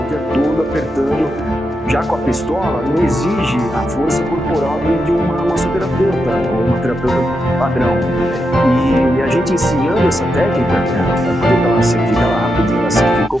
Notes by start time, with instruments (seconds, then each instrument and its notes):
Already playing: grand piano D2 A2 E4 F4 D5 E5 F5, french horn section A3 F4, trumpet section A4
0.06 grand piano F4
0.12 grand piano C4 C5
0.28 cello section D2, double bass section D2, bassoon F3, viola section D4, grand piano D4 A4 D5, violin section F4 A4, clarinet A4, flute section A5
0.55 grand piano F4
0.68 cello section D2, double bass section D2, bassoon F3, violin section F4 A4, flute section A5
0.72 viola section D4, clarinet A4
0.82 grand piano A3
1.08 cello section D2, grand piano D2 G4 G5, double bass section D2, bassoon F3, violin section F4 A4, flute section A5
1.12 viola section D4, clarinet A4, grand piano D5
1.36 grand piano A2
1.46 cello section D2, double bass section D2, violin section A4, clarinet A4, flute section A5
1.50 bassoon F3, viola section D4, violin section F4
1.61 grand piano F4
1.85 cello section D2, double bass section D2, bassoon F3, viola section D4, clarinet A4, violin section A4, grand piano A4 D5 F5, flute section A5
1.89 grand piano F4, violin section F4
2.13 grand piano F4
2.22 double bass section D2, cello section D2, bassoon F3, violin section A4
2.26 viola section D4, violin section F4, clarinet A4, flute section A5
2.39 grand piano A3
2.60 double bass section C#2, grand piano C#2 A4 E5 A5, cello section C#2, french horn section G3 E4, bassoon G3, viola section E4, violin section G4 A4, clarinet A4
2.64 flute section A5
2.89 grand piano C#3
2.96 double bass section C#2, cello section C#2, bassoon G3, violin section G4 A4, grand piano A#4 A#5, flute section A5
3.00 viola section E4, clarinet A4
3.12 grand piano G4 C#6
3.24 grand piano D6
3.32 violin section A4, grand piano E6
3.37 double bass section C#2, cello section C#2, bassoon G3, viola section E4, violin section G4, grand piano A4 D6, clarinet A4, flute section A5
3.46 grand piano C#6
3.53 grand piano A#5
3.61 grand piano G4 A5
3.70 viola section E4, violin section A4, grand piano G5
3.74 double bass section C#2, cello section C#2, bassoon G3, grand piano G4, violin section G4, clarinet A4, flute section A5
3.86 grand piano A3
4.06 grand piano D2 F4 D5 F5, timpani D3, french horn section D4, violin section A4
4.11 double bass section D2, cello section D2, french horn section F3, bassoon F3, viola section D4, violin section F4, clarinet A4, flute section A5
4.34 grand piano A2
4.44 cello section D2, double bass section D2, viola section D4, violin section F4 A4, flute section A5
4.49 bassoon F3, clarinet A4
4.58 grand piano F4
4.66 grand piano D4 D5
4.80 double bass section D2, cello section D2, grand piano E4 D5 E5, violin section A4
4.84 bassoon F3, viola section D4, violin section F4, clarinet A4, flute section A5
5.05 grand piano A4
5.16 double bass section D2, cello section D2, viola section D4, violin section A4, flute section A5
5.21 bassoon F3, violin section F4, clarinet A4
5.30 grand piano D4
5.39 grand piano D4 D5
5.54 double bass section F1, grand piano F2 A4 F5 A5, cello section F2, bassoon F3, french horn section C4, viola section C4, violin section F4 A4, trumpet section C5, flute section A5
5.59 clarinet C5
5.79 grand piano C3
5.91 double bass section F1, cello section F2, bassoon F3, viola section C4, violin section A4
5.95 violin section F4, clarinet C5, flute section A5
6.03 grand piano F4
6.12 grand piano G4 G5
6.26 double bass section F1, bassoon F3, viola section C4, violin section A4, grand piano C5 F5, flute section A5
6.31 cello section F2, grand piano F4 C5, violin section F4, clarinet C5
6.54 grand piano A4
6.67 double bass section F1, cello section F2, bassoon F3, viola section C4, violin section F4 A4, clarinet C5, flute section A5
6.81 grand piano C4
7.06 double bass section F1, grand piano F2 A#4 F5 A#5, cello section F2, bassoon F3, viola section C4, violin section F4 A4, flute section A5
7.11 clarinet C5
7.32 grand piano C3
7.43 double bass section F1, bassoon F3, viola section C4, violin section F4 A4
7.47 cello section F2, clarinet C5, flute section A5
7.58 grand piano F4
7.81 double bass section F1, cello section F2, bassoon F3, viola section C4, violin section F4 A4, grand piano A4 C5 F5 A5, flute section A5
7.85 clarinet C5
8.04 grand piano A4
8.16 double bass section F1, cello section F2, bassoon F3, viola section C4, violin section F4 A4, flute section A5
8.21 clarinet C5
8.28 grand piano C4
8.52 double bass section E1, grand piano E2 C5 G5 C6, cello section E2, bassoon G3, french horn section G3, viola section C4, violin section A#4, trumpet section A#4
8.57 violin section G4, clarinet C5, flute section A#5
8.78 grand piano E3
8.88 double bass section E1, cello section E2, bassoon G3, viola section C4, violin section A#4
8.92 violin section G4, clarinet C5, flute section A#5
9.02 grand piano G4
9.26 double bass section E1, cello section E2, bassoon G3, viola section C4, violin section G4 A#4, clarinet C5, grand piano C5, flute section A#5
9.50 grand piano A#4
9.60 double bass section E1, cello section E2, bassoon G3, viola section C4, violin section G4 A#4, grand piano A#4 A#5, clarinet C5
9.64 flute section A#5
9.72 grand piano C4
9.78 grand piano G4 G5
9.96 double bass section F1, cello section F2, grand piano F2 A4 F5 A5, french horn section F3, bassoon F3, viola section C4, violin section F4 A4, trumpet section A4, clarinet C5
10.01 flute section A5
10.23 grand piano C3
10.31 double bass section F1, cello section F2, violin section A4
10.35 bassoon F3, viola section C4, violin section F4, clarinet C5, flute section A5
10.48 grand piano F4
10.52 grand piano F4 F5
10.68 double bass section F1, cello section F2, bassoon F3, viola section C4, violin section F4 A4, grand piano G4 C5 G5
10.73 clarinet C5, flute section A5
10.96 grand piano A4
11.04 double bass section F1, cello section F2, bassoon F3, violin section F4 A4
11.08 viola section C4, clarinet C5, flute section A5
11.19 grand piano C4
11.25 grand piano F4 F5
11.41 double bass section A#1, cello section A#2, grand piano A#2 F4 D5 F5, french horn section F3 D4, bassoon F3, viola section D4, violin section F4 A4, trumpet section A4, clarinet D5
11.45 flute section A5
11.67 grand piano F3
11.76 double bass section A#1, cello section A#2, viola section D4, violin section A4
11.81 violin section F4
11.92 grand piano F4
11.98 grand piano E4 E5
12.13 double bass section A#1, cello section A#2, viola section D4, violin section F4 A4, trumpet section A4, grand piano D5
12.17 french horn section F3 D4, grand piano D4 A#4
12.43 grand piano A4
12.55 double bass section A#1, cello section A#2, viola section D4, violin section F4 A4
12.68 grand piano D4
12.94 double bass section A#1, cello section A#2, grand piano A#2 G4 G5, bassoon F3, viola section D4, violin section F4 A4, clarinet D5, flute section A5
12.98 grand piano D5
13.20 grand piano F3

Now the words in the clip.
o dia todo apertando já com a pistola, não exige a força corporal de, uma massoterapeuta ou uma terapeuta padrão. E, a gente ensinando essa técnica, eu falei para ela certificar, ela rapidinho ela certificou,